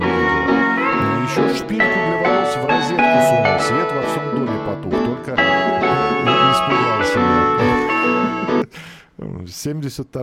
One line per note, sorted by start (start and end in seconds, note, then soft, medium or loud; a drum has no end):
0.02 0.46 F#2 medium
0.02 0.25 C#3 medium
0.02 0.25 E3 medium
0.02 0.25 A#3 medium
0.02 0.44 C#4 medium
0.02 0.25 C#4 medium
0.02 0.26 F#4 medium
0.02 0.45 F#4 medium
0.02 0.47 A#4 medium
0.47 0.91 E2 medium
0.47 0.59 C#3 medium
0.47 0.59 E3 medium
0.47 0.73 F#3 medium
0.47 0.59 A#3 medium
0.47 0.74 A#3 medium
0.47 0.74 C#4 medium
0.47 0.59 C#4 medium
0.47 0.75 C#4 medium
0.47 0.74 E4 medium
0.47 0.59 F#4 medium
0.47 0.74 F#4 medium
0.47 0.75 F#4 medium
0.47 0.75 A#4 medium
0.77 1.62 E4 medium
0.77 1.38 A#4 medium
0.77 1.37 C#5 medium
0.91 1.35 D2 medium
0.91 1.14 C#3 medium
0.91 1.14 E3 medium
0.91 1.14 A#3 medium
0.91 1.14 C#4 medium
0.91 1.15 F#4 medium
1.36 1.79 C#2 medium
1.36 1.48 C#3 medium
1.36 1.48 E3 medium
1.36 1.48 A#3 medium
1.36 1.48 C#4 medium
1.36 1.48 F#4 medium
1.36 1.62 G#4 medium
1.36 1.62 B4 medium
1.80 2.24 B1 medium
1.80 2.03 B2 medium
1.80 2.03 F#3 medium
1.80 2.03 A3 medium
1.80 2.03 D4 medium
1.80 2.03 F#4 medium
1.80 2.22 A4 medium
1.80 2.22 C#5 medium
1.80 2.22 E5 medium
2.24 2.68 A1 medium
2.24 2.36 B2 medium
2.24 2.37 F#3 medium
2.24 2.37 A3 medium
2.24 2.37 D4 medium
2.24 2.37 F#4 medium
2.24 2.67 A4 medium
2.24 2.66 D5 medium
2.24 2.71 F#5 medium
2.69 3.13 C#2 medium
2.69 2.91 B2 medium
2.69 2.92 F#3 medium
2.69 2.92 A3 medium
2.69 2.92 D4 medium
2.69 2.92 F#4 medium
2.69 2.78 C#5 medium
2.69 2.83 F#5 loud
2.69 2.77 A5 loud
2.98 3.55 B3 medium
2.98 3.55 C#4 medium
2.98 3.55 D4 medium
2.98 3.55 E4 medium
2.98 3.55 A4 medium
2.98 3.40 B4 medium
2.98 3.40 E5 medium
2.98 3.40 G#5 loud
3.13 3.57 D2 medium
3.13 3.25 B2 medium
3.13 3.26 F#3 medium
3.13 3.26 A3 medium
3.13 3.26 D4 medium
3.13 3.26 F#4 medium
3.44 3.58 A4 medium
3.44 3.58 D5 medium
3.44 3.59 F#5 medium
3.57 3.85 E2 medium
3.57 3.80 E3 medium
3.57 3.80 A3 medium
3.57 3.81 D4 medium
3.57 3.81 E4 medium
3.57 3.81 A4 medium
3.57 4.44 A4 medium
3.57 4.44 B4 medium
3.57 4.44 E5 medium
3.86 muted upright bass stroke soft
4.02 4.46 C#2 medium
4.02 4.14 E3 medium
4.02 4.15 A3 medium
4.02 4.15 D4 medium
4.02 4.15 E4 medium
4.02 4.15 A4 medium
4.32 4.46 A3 medium
4.32 4.46 B3 medium
4.32 4.46 D4 medium
4.32 4.46 E4 medium
4.32 4.46 A4 medium
4.46 4.90 D2 medium
4.46 4.69 E3 medium
4.46 4.69 A3 medium
4.46 4.70 D4 medium
4.46 4.70 E4 medium
4.46 4.70 A4 medium
4.91 5.34 E2 medium
4.91 5.04 E3 medium
4.91 5.18 A3 medium
4.91 5.04 A3 medium
4.91 5.18 B3 medium
4.91 5.18 D4 medium
4.91 5.04 D4 medium
4.91 5.18 E4 medium
4.91 5.04 E4 medium
4.91 5.18 A4 medium
4.91 5.04 A4 medium
5.35 5.79 F#2 medium
5.35 5.58 C#3 medium
5.35 5.59 E3 medium
5.35 5.59 A3 medium
5.35 5.59 C#4 medium
5.35 5.59 F#4 medium
5.35 5.79 G#4 medium
5.35 5.78 C#5 medium
5.35 5.83 E5 loud
5.65 5.79 A3 medium
5.65 5.79 C#4 medium
5.65 5.79 E4 medium
5.65 5.79 F#4 medium
5.65 5.80 G#4 medium
5.80 6.24 G#2 medium
5.80 5.92 C#3 medium
5.80 5.93 E3 medium
5.80 5.93 A3 medium
5.80 5.93 C#4 medium
5.80 5.93 F#4 medium
5.80 6.23 A4 medium
5.80 6.23 C#5 medium
5.80 6.23 F#5 medium
6.10 6.24 A3 medium
6.10 6.24 C#4 medium
6.10 6.24 E4 medium
6.10 6.24 F#4 medium
6.10 6.24 G#4 medium
6.25 6.68 F#2 medium
6.25 6.47 C#3 medium
6.25 6.48 E3 medium
6.25 6.48 A3 medium
6.25 6.48 C#4 medium
6.25 6.48 F#4 medium
6.25 6.67 G#4 medium
6.25 6.67 C#5 medium
6.25 6.72 E5 loud
6.69 7.13 E2 medium
6.69 6.82 C#3 medium
6.69 6.82 E3 medium
6.69 6.82 A3 medium
6.69 6.82 C#4 medium
6.69 6.97 E4 medium
6.69 6.82 F#4 medium
6.69 6.97 A4 medium
6.69 6.98 C#5 medium
6.99 7.13 D4 medium
6.99 7.15 G#4 medium
6.99 7.16 B4 medium
7.13 7.58 D2 medium
7.13 7.36 D3 medium
7.13 7.36 F#3 medium
7.13 7.36 B3 medium
7.13 7.57 D4 medium
7.13 7.36 F#4 medium
7.13 7.57 F#4 medium
7.13 7.37 A4 medium
7.13 7.57 A4 medium
7.58 8.02 C#2 medium
7.58 7.70 D3 medium
7.58 7.70 F#3 medium
7.58 7.70 B3 medium
7.58 7.86 D4 medium
7.58 7.71 F#4 medium
7.58 7.87 F#4 medium
7.58 7.71 A4 medium
7.58 7.90 A4 medium
7.89 8.62 E4 medium
7.89 8.62 A4 medium
7.89 8.62 C#5 medium
8.02 8.46 B1 medium
8.02 8.25 D3 medium
8.02 8.25 F#3 medium
8.02 8.25 B3 medium
8.02 8.25 F#4 medium
8.02 8.26 A4 medium
8.47 8.62 A1 medium
8.47 8.59 D3 medium
8.47 8.60 F#3 medium
8.47 8.62 B3 medium
8.47 8.60 B3 medium
8.47 8.62 D4 medium
8.47 8.62 E4 medium
8.47 8.62 F#4 medium
8.47 8.60 F#4 medium
8.47 8.62 A4 medium
8.47 8.60 A4 medium